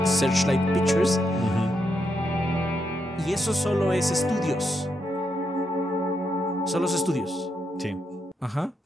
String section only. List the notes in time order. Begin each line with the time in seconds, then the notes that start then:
Already playing: F#2 C#3 A3
1.71 E2 B2 G3
3.38 G2 D3 B3
5.05 F#3 C#4 A4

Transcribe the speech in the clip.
Searchlight Pictures. Ujú. Y eso solo es estudios. Solo es estudios. Sí. Ajá.